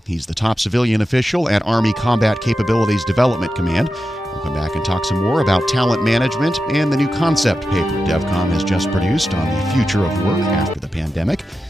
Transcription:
1.69 G4 D5 A#5
1.93 A5
2.17 A#5
2.42 C5 C6
3.17 D5 A#5
3.44 F5
3.68 D#5
3.91 D5 A#5
4.17 G5
4.41 A5
4.65 G4 D5 A#5
5.40 C5 C6
5.63 D5
5.89 D#5
6.11 D5 A#5
6.90 D4 D5 G5
7.31 D#4
7.43 D4
7.67 G2 G4 D5 A#5
7.94 A#4 G5
8.07 F4
8.19 D#4 G4 D5 A#5
8.43 G2 D4 A#4 G5
8.69 G4 D5 A#5
8.83 D#4
8.94 D4 A#4 G5
9.19 G2 C4 A4 D#5 G5
9.43 C5 G5 A5
9.68 A4 D#5 G5
9.93 G2 D#4 C5 G5 A5
10.17 A4 D#5 G5
10.30 F4
10.41 D#4 C5 G5 A5
10.67 F#2 A4 D5 F#5

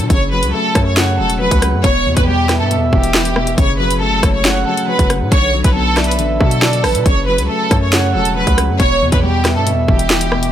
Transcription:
Already playing: D3 F#3 B3 D5
0.10 F#1 C#3 C#5, kick, closed hi-hat
0.32 F#3 B4
0.43 C#2, closed hi-hat
0.53 A3 A4
0.75 F#2 C#5, kick, cross-stick, closed hi-hat
0.86 C#5
0.97 C#3 F#5, snare, closed hi-hat
1.19 E1 F#3 A4
1.30 closed hi-hat
1.40 F#3 B4
1.51 C#2, kick, closed hi-hat
1.62 C#3, cross-stick, closed hi-hat
1.73 F#2
1.84 E1 B2 C#5, kick, closed hi-hat
2.06 E2 E3
2.17 E2 B4, kick, closed hi-hat
2.27 G3 G4
2.49 B4 E5, cross-stick, snare, closed hi-hat
2.60 G2 A4
2.71 B2, closed hi-hat
2.76 E2
2.92 E1 E3 G4, kick
3.04 closed hi-hat
3.14 E3, snare
3.25 closed hi-hat
3.36 B2, cross-stick
3.47 closed hi-hat
3.58 F#1 C#3 C#5, kick, closed hi-hat
3.80 F#3 B4
3.90 closed hi-hat
4.01 G1 A3 A4
4.12 F#1
4.23 F#1 C#5, kick, cross-stick, closed hi-hat
4.34 C#5
4.44 C#3 F#5, snare, closed hi-hat
4.67 F#3 A4
4.77 closed hi-hat
4.88 F#3 B4
4.99 F#1, kick, closed hi-hat
5.10 C#3, cross-stick, closed hi-hat
5.21 A2
5.32 B1 D3 C#5, kick, closed hi-hat
5.54 F#3
5.64 B1 B4, kick, closed hi-hat
5.75 B3 A4
5.97 D5 E5, cross-stick, snare, closed hi-hat
6.04 B4, closed hi-hat
6.11 closed hi-hat
6.19 A1 D3, closed hi-hat
6.40 B2 F#3 A4, kick
6.51 closed hi-hat
6.62 F#3 D5, snare
6.73 closed hi-hat
6.84 A1 D3 B4, cross-stick, open hi-hat
6.95 B2, closed hi-hat
7.05 F#1 C#3 C#5, kick, closed hi-hat
7.28 F#3 B4
7.38 C#2, closed hi-hat
7.49 A3 A4
7.71 F#2 C#5, kick, cross-stick, closed hi-hat
7.82 C#5
7.92 C#3 F#5, snare, closed hi-hat
8.14 E1 F#3 A4
8.25 closed hi-hat
8.36 F#3 B4
8.47 C#2, kick, closed hi-hat
8.57 C#3, cross-stick, closed hi-hat
8.69 F#2
8.80 E1 B2 C#5, kick, closed hi-hat
9.01 E2 E3
9.12 E2 B4, kick, closed hi-hat
9.23 G3 G4
9.45 B4 E5, cross-stick, snare, closed hi-hat
9.56 G2 A4
9.66 B2, closed hi-hat
9.72 E2
9.88 E1 E3 G4, kick
9.99 closed hi-hat
10.10 E3, snare
10.21 closed hi-hat
10.32 B2, cross-stick
10.43 closed hi-hat

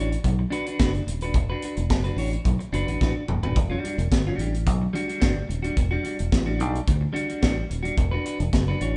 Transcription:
Already playing: A1 D4 F#4
0.00 C#5
0.11 muted clean electric guitar stroke, closed hi-hat
0.24 B1, muted clean electric guitar stroke, kick, closed hi-hat
0.39 muted clean electric guitar stroke
0.50 D4 F#4 B4, closed hi-hat
0.66 D4 F#4 B4, closed hi-hat
0.79 F#1 D4 F#4 B4, kick, snare
0.94 muted clean electric guitar stroke, closed hi-hat
1.07 D#1, muted clean electric guitar stroke, closed hi-hat
1.21 D4 F#4 B4, closed hi-hat
1.34 E1, muted clean electric guitar stroke, kick, closed hi-hat
1.50 D4 F#4 B4
1.62 D4 F#4 B4, closed hi-hat
1.77 E1, muted clean electric guitar stroke, closed hi-hat
1.90 F#1, muted clean electric guitar stroke, kick, snare
2.04 D4 F#4 B4, closed hi-hat
2.16 A1 D4 F#4 C#5, open hi-hat
2.32 muted clean electric guitar stroke, closed hi-hat
2.44 B1, muted clean electric guitar stroke, kick, closed hi-hat
2.59 muted clean electric guitar stroke, closed hi-hat
2.72 F#1 D4 F#4 B4, closed hi-hat
2.87 A1 D4 F#4 B4, closed hi-hat
3.01 A1 D4 F#4 B4, kick, snare
3.15 muted clean electric guitar stroke
3.28 E1, muted clean electric guitar stroke, mid tom
3.43 D#1 D4 F#4 B4, floor tom
3.56 E1, muted clean electric guitar stroke, kick, closed hi-hat
3.70 G3 D4 F#4
3.84 G3 D4 F#4, closed hi-hat
3.98 E1, muted clean electric guitar stroke, closed hi-hat
4.11 G1, muted clean electric guitar stroke, kick, snare
4.27 G3 D4 F#4
4.38 A1 G3 D4 G4, closed hi-hat
4.53 muted clean electric guitar stroke, closed hi-hat
4.67 B1, muted clean electric guitar stroke, kick, closed hi-hat
4.81 muted clean electric guitar stroke
4.93 G3 D4 F#4, closed hi-hat
5.08 G3 D4 F#4, closed hi-hat
5.20 G1 G3 D4 F#4, kick, snare
5.36 muted clean electric guitar stroke
5.48 D#1, muted clean electric guitar stroke, closed hi-hat
5.63 G3 D4 F#4, closed hi-hat
5.76 E1, muted clean electric guitar stroke, kick, closed hi-hat
5.91 G3 D4 F#4
6.03 G3 D4 F#4, closed hi-hat
6.19 E1, muted clean electric guitar stroke, closed hi-hat
6.32 A1, muted clean electric guitar stroke, kick, snare
6.46 G3 D4 F#4
6.59 B1 G3 D4 G4, closed hi-hat
6.74 muted clean electric guitar stroke, closed hi-hat
6.87 D2, muted clean electric guitar stroke, kick, closed hi-hat
7.01 muted clean electric guitar stroke
7.13 G3 D4 F#4, closed hi-hat
7.28 G3 D4 F#4, closed hi-hat
7.42 A1 G3 D4 F#4, kick, snare
7.56 muted clean electric guitar stroke
7.70 D#1, muted clean electric guitar stroke, closed hi-hat
7.83 G3 D4 F#4, closed hi-hat
7.97 E1, muted clean electric guitar stroke, kick, closed hi-hat
8.11 D4 F#4 B4
8.24 D4 F#4 B4, closed hi-hat
8.40 E1, muted clean electric guitar stroke, closed hi-hat
8.53 F#1, muted clean electric guitar stroke, kick, snare
8.68 D4 F#4 B4
8.80 A1 D4 F#4 C#5, closed hi-hat

